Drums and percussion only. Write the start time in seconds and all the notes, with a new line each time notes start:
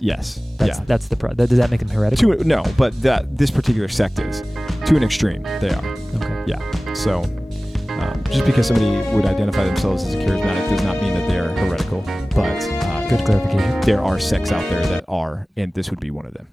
0.10 kick, closed hi-hat
0.35 open hi-hat
0.61 kick, snare, clap, closed hi-hat
0.88 open hi-hat
1.12 kick, closed hi-hat
1.40 open hi-hat
1.63 kick, snare, clap, closed hi-hat
1.88 open hi-hat
2.13 kick, closed hi-hat
2.39 open hi-hat
2.65 kick, snare, clap, closed hi-hat
2.92 open hi-hat
3.15 kick, closed hi-hat
3.43 open hi-hat
3.67 kick, snare, clap, closed hi-hat
3.91 open hi-hat
4.18 kick, closed hi-hat
4.43 open hi-hat
4.69 kick, snare, clap, closed hi-hat
4.96 open hi-hat
5.20 kick, closed hi-hat
5.47 open hi-hat
5.70 kick, snare, clap, closed hi-hat
5.96 open hi-hat
6.22 kick, closed hi-hat
6.47 open hi-hat
6.73 kick, snare, clap, closed hi-hat
7.00 open hi-hat
7.23 kick, closed hi-hat
7.51 open hi-hat
7.75 kick, snare
7.89 high tom
8.01 mid tom
8.15 floor tom
8.26 kick, crash
8.50 open hi-hat
8.63 closed hi-hat
8.76 kick, snare, clap, closed hi-hat
9.02 open hi-hat
9.13 closed hi-hat
9.25 kick, closed hi-hat
9.53 open hi-hat
9.65 closed hi-hat
9.77 kick, snare, clap, closed hi-hat
10.02 open hi-hat
10.15 closed hi-hat
10.28 kick, closed hi-hat
10.52 open hi-hat
10.66 closed hi-hat
10.78 kick, snare, clap, closed hi-hat
11.05 open hi-hat
11.17 closed hi-hat
11.29 kick, closed hi-hat
11.56 open hi-hat
11.69 closed hi-hat
11.79 kick, snare, clap, closed hi-hat
12.05 open hi-hat
12.19 closed hi-hat
12.31 kick, closed hi-hat
12.56 open hi-hat
12.69 closed hi-hat
12.81 kick, snare, clap, closed hi-hat
13.08 open hi-hat
13.19 closed hi-hat
13.31 kick, closed hi-hat
13.59 open hi-hat
13.71 closed hi-hat
13.83 kick, snare, clap, closed hi-hat
14.08 open hi-hat
14.21 closed hi-hat
14.34 kick, closed hi-hat
14.59 open hi-hat
14.72 closed hi-hat
14.84 kick, snare, clap, closed hi-hat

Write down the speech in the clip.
yes. That's yeah. that's the pro- that, does that make them heretical? To, no, but that this particular sect is. To an extreme, they are. okay. Yeah. So um, just because somebody would identify themselves as a charismatic does not mean that they are heretical. But uh, Good clarification. there are sects out there that are, and this would be one of them.